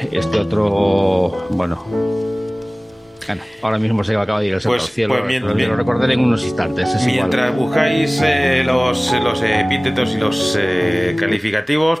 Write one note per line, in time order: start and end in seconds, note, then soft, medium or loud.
0.00 0.22 D#2 soft
0.00 0.15 A3 soft
0.00 0.15 C4 soft
0.00 0.15 F#4 soft
0.16 0.74 E2 soft
0.16 1.33 C#5 medium
0.76 1.91 G#3 soft
0.76 1.92 B3 soft
0.76 1.92 E4 soft
1.33 1.95 B4 soft
1.85 5.39 A2 soft
1.91 5.42 A3 soft
1.91 5.43 C#4 soft
1.91 5.43 E4 soft
1.91 3.73 A4 soft
5.43 8.14 F#2 soft
5.71 6.09 C#3 soft
5.95 6.32 A3 soft
6.19 6.55 C#4 soft
6.42 6.77 F#4 soft
6.65 7.00 C#4 soft
6.83 7.21 F#4 soft
6.83 7.74 F#5 medium
7.07 7.43 C#4 soft
7.29 7.66 A3 soft
7.52 7.89 C#3 soft
7.73 8.11 A3 soft
7.73 8.20 E5 medium
7.95 8.19 C#3 soft
8.18 9.52 F2 soft
8.18 9.10 F5 medium
8.43 8.79 F3 soft
8.66 9.02 B3 soft
8.86 9.24 C#4 soft
9.08 9.47 G#4 soft
9.08 9.55 G#5 medium
9.31 9.55 C#4 soft
9.53 10.83 F#2 soft
9.53 10.43 F#5 medium
9.77 10.13 C#3 soft
9.99 10.35 A3 soft
10.20 10.57 C#4 soft
10.39 10.78 F#4 soft
10.39 10.85 C#5 medium
10.65 10.87 C#4 soft
10.81 11.36 A2 soft
11.08 11.36 E3 soft
11.29 11.36 A3 soft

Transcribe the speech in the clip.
este otro, bueno... Bueno, ahora mismo se acaba de ir el Pues- al cielo, pues mien- lo, mien- lo recordaré en unos instantes. es igual. Mientras buscáis eh, los, los epítetos y los eh, calificativos,